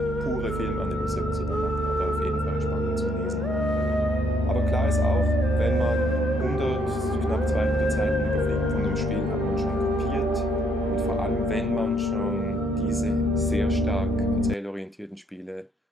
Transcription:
Already playing: synth drone G1 D2, shakuhachi A#4
0.49 shakuhachi A4
1.48 shakuhachi G#4
1.59 shakuhachi A4
2.47 shakuhachi A#4
3.44 ambient pad A#3, shakuhachi D#5
4.44 shakuhachi D5
4.96 ambient pad G4
5.42 shakuhachi C5
6.40 shakuhachi F#4
6.53 shakuhachi G4
6.94 ambient pad D5
7.39 shakuhachi C5
8.38 shakuhachi A#4
9.26 shakuhachi A4
9.35 shakuhachi G4
11.27 synth drone G1 D2, shakuhachi A4
11.77 shakuhachi A4
12.78 shakuhachi A#4
13.27 shakuhachi G4

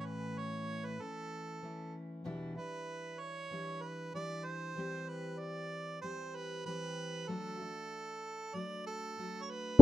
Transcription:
Already playing: steel-string acoustic guitar A2 E3 A3 C#4 E4
0.06 harmonica B4
0.38 harmonica C#5
0.85 harmonica B4
0.98 steel-string acoustic guitar E3 A3 C#4 E4, harmonica A4
1.62 steel-string acoustic guitar E3 A3 C#4 E4
2.24 steel-string acoustic guitar E2 B2 E3 G3 D4 E4
2.56 steel-string acoustic guitar E3 G3 D4 E4, harmonica B4
3.20 harmonica C#5
3.51 steel-string acoustic guitar E3 G3 D4 E4
3.81 harmonica B4
4.13 steel-string acoustic guitar E3 G3 D4 E4, harmonica D5
4.45 harmonica C5
4.75 steel-string acoustic guitar E3 G3 C4
4.79 steel-string acoustic guitar G4
5.09 harmonica B4
5.39 harmonica D5
6.01 steel-string acoustic guitar E3 G3 C4 G4, harmonica C5
6.35 harmonica B4
6.65 steel-string acoustic guitar E3 G3 C4 G4, harmonica B4
7.28 steel-string acoustic guitar F#3 A3 D4 F#4, harmonica A4
7.59 steel-string acoustic guitar A3 D4 F#4
8.54 steel-string acoustic guitar F#3 A3 D4 F#4, harmonica D5
8.87 harmonica A4
9.17 steel-string acoustic guitar F#3 A3 D4 F#4
9.43 harmonica C#5
9.50 harmonica B4

